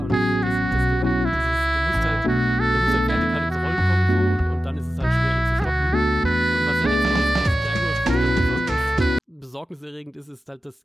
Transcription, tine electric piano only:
0.10 F#3 B3 C#4 F#4
1.02 F#3 B3 C#4 E4
2.24 A3 B3 D4 F#4
2.87 A3 B3 D4 G#4
2.94 A4
4.09 A3 B3 D4 F#4
5.92 A3 B3 D4 F#4
6.84 A3 B3 D4 G#4
8.06 B3 C#4 E4 F4
8.14 F#4
8.98 B3 C#4 E4 F#4

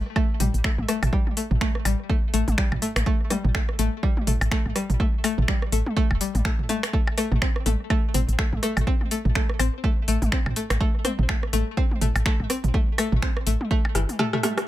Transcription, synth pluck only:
0.16 A3
0.40 G3
0.64 A3
0.88 A3
1.13 G3
1.37 A3
1.61 A3
1.85 G3
2.10 A3
2.34 A3
2.58 G3
2.82 A3
3.06 A3
3.31 G3
3.55 A3
3.79 A3
4.03 G3
4.27 A3
4.51 A3
4.76 G3
5.00 A3
5.24 A3
5.48 G3
5.72 A3
5.97 A3
6.21 G3
6.45 A3
6.69 A3
6.93 A3
7.18 A3
7.42 C4
7.66 A3
7.90 A3
8.14 C4
8.39 A3
8.63 A3
8.87 C4
9.11 A3
9.35 A3
9.60 C4
9.84 A3
10.08 A3
10.32 C4
10.56 A3
10.81 A3
11.05 C4
11.29 A3
11.53 A3
11.77 C4
12.01 A3
12.26 A3
12.50 C4
12.74 A3
12.98 A3
13.22 C4
13.47 A3
13.71 A3
13.95 E3
14.19 A3
14.33 A3
14.43 A3

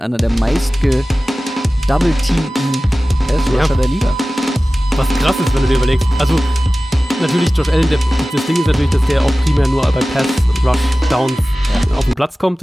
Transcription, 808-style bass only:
0.19 F#1
1.10 F#1
1.65 F#1
2.92 B1
3.10 F#1
4.01 F#1
4.56 F#1
5.47 F#1
5.65 F#1
6.01 B1
6.92 B1
7.47 B1
8.74 D#2
8.92 B1
9.83 B1
10.38 B1
11.39 F#1
11.83 F#1

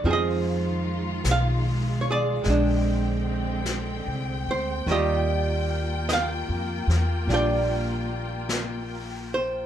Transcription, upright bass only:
0.04 F2
1.25 B1
2.46 A#1
4.07 C2
4.47 D2
4.87 D#2
6.49 F2
6.87 E2
7.27 A#1

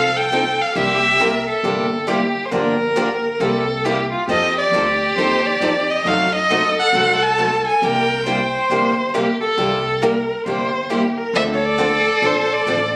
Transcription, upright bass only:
Already playing: C2
0.75 C2
1.63 G1
2.52 G1
3.40 C2
4.28 F2
4.72 D2
5.16 D#2
5.60 F2
6.05 F#2
6.93 C2
7.82 C2
8.70 G1
9.58 C2
10.46 G1
11.33 D2
12.22 A#1
12.66 A1

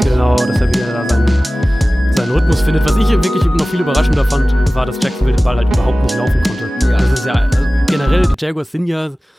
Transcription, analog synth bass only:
0.02 C#2
0.56 E2
1.10 C#2
1.63 B1
1.81 B1
2.35 A#1
2.53 G#1
2.88 G#1
3.42 A#1
3.96 G#1
5.21 G#1
5.38 A#1
5.74 B1
6.27 D#2
6.81 B1
7.35 A#1
7.52 A#1
8.06 G#1
8.24 D#2

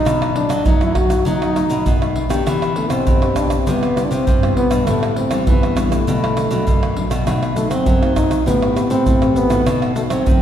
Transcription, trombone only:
Already playing: D#4
0.35 D4
0.66 D#4
0.82 E4
0.95 F#4
1.27 D#4
2.76 A3
2.90 C4
3.36 D4
3.60 C4
3.67 B3
4.05 D4
4.11 C4
4.57 B3
4.88 A3
5.17 C4
5.48 B3
5.85 B3
5.91 A3
7.57 A3
7.71 C4
8.16 D#4
8.47 B3
8.90 C4
9.35 B3
9.96 A3
10.10 C4

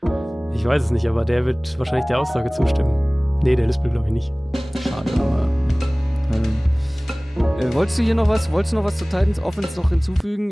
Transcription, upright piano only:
0.03 F3 A#3 D#4
0.08 G#4 C#5
1.87 D#5 F#5
1.97 F5 G#5
2.18 F#5 A#5
2.29 D#5 F#5
2.50 D#5
2.58 F3 A#3 D#4
2.64 G#4 C#5
5.13 B3 D4
5.17 F4 G#4 C#5
7.36 F3 A#3 D#4
7.42 G#4 C#5

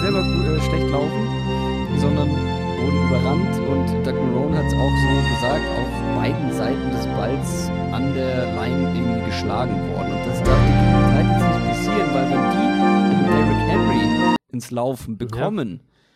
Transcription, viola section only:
Already playing: C4 G4
0.58 C4 G4
1.45 C4 G4
1.89 A3 F4
2.33 A3 F4
3.21 A3 F4
4.10 A3 F4
4.99 C#4 F4
5.45 C#4 F4
5.92 C#4 F4
6.41 C4 E4
6.91 C4 E4
7.41 C4 F4
7.93 C4 F4
8.96 C4 F4
9.95 C4 F4
10.44 D3 F4
10.68 F3
10.92 A#3
11.17 D4
11.40 A#3
11.64 F3
11.86 D3
12.10 F3
12.33 A#3
12.57 D4
12.80 A#3
13.04 F3
13.27 F3
13.51 A3
13.73 C4
13.96 D#4
14.20 C4

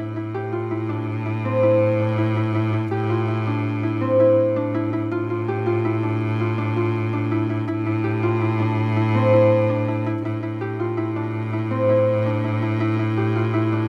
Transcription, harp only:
Already playing: C4 D4 E4 G4
0.16 E4
0.34 G4
0.52 F4
0.71 E4
0.89 D4
1.26 E4
1.45 C4
1.63 E4
2.00 D4
2.18 E4
2.37 E4
2.55 E4
2.73 E4
2.91 G4
3.10 F4
3.28 E4
3.47 D4
3.83 E4
4.01 C4
4.20 E4
4.56 D4
4.74 E4
4.93 E4
5.11 F4
5.30 F4
5.48 G4
5.66 F4
5.85 E4
6.03 D4
6.40 F4
6.58 D4
6.76 F4
7.13 D4
7.31 E4
7.50 E4
7.68 E4
7.86 E4
8.04 G4
8.23 F4
8.41 E4
8.59 D4
8.96 E4
9.15 C4
9.33 E4
9.70 D4
9.88 E4
10.06 E4
10.25 E4
10.43 E4
10.61 G4
10.80 F4
10.97 E4
11.16 D4
11.53 E4
11.71 C4
11.89 E4
12.26 D4
12.44 E4
12.62 E4
12.80 E4
12.99 E4
13.18 G4
13.35 F4
13.54 E4
13.72 D4

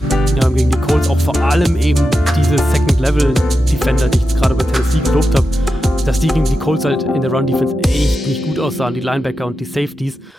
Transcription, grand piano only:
0.10 B3 D4 G4
0.72 D4 F4
0.88 A3 D4 F4
1.34 A3 D4 F4
1.95 D4 F4 D5
2.12 A3 D4 F4
2.27 F5
2.57 A3 D4 F4 A5
3.19 C4 A4
3.35 B3 C4 A4
3.81 B3 C4 A4
4.43 C4 A4
4.59 B3 C4 A4
5.05 B3 C4 A4
5.66 F4 G4
5.83 C4 F4 G4
6.28 C4 F4 G4
6.90 F4 G4
7.07 C4 F4 G4
7.52 C4 F4 G4
7.84 C4 A4 B4

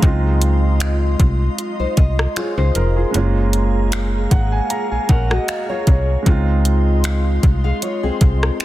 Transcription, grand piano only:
0.00 G#3 C4 D#4
0.06 F4
2.37 F4 G#4
2.75 A#4
2.96 F4 G#4
3.11 G#3 A#3
3.15 C#4 F4
4.31 F#5
4.52 G#5
4.70 A#5
4.91 G#5
5.09 F#5
5.30 D#5
5.48 F5
5.69 C#5
6.23 G#3 C4
6.27 D#4 F4

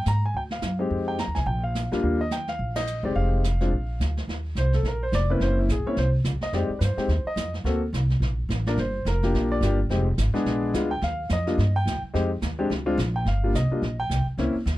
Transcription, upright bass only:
0.06 G#2
0.34 D2
0.62 F#2
0.90 F2
1.27 D#2
1.37 C2
1.46 A#1
1.91 D2
2.03 D#2
2.59 A#1
3.03 F#1
3.15 F1
3.71 A#1
4.00 D2
4.28 D#2
4.55 C2
4.83 A#1
5.12 F1
5.40 F#1
5.69 A#1
5.85 muted upright bass stroke
5.97 C2
6.24 C#2
6.41 muted upright bass stroke
6.53 F2
6.69 muted upright bass stroke
6.81 G2
6.97 muted upright bass stroke
7.08 D#2
7.24 muted upright bass stroke
7.36 F2
7.64 D2
7.93 C2
8.20 A#1
8.49 A1
8.77 G1
9.05 F1
9.34 A#1
9.61 G1
9.89 F1
10.18 G#1
10.34 muted upright bass stroke
10.45 A#1
10.74 D2
11.02 D#2
11.30 F2
11.58 G2
11.86 D2
12.02 muted upright bass stroke
12.14 F2
12.42 D#2
12.70 D2
12.98 A#1
13.25 G1
13.54 C2
13.71 muted upright bass stroke
13.82 A#1
14.10 C2
14.26 muted upright bass stroke
14.37 C#2
14.55 muted upright bass stroke
14.66 D#2

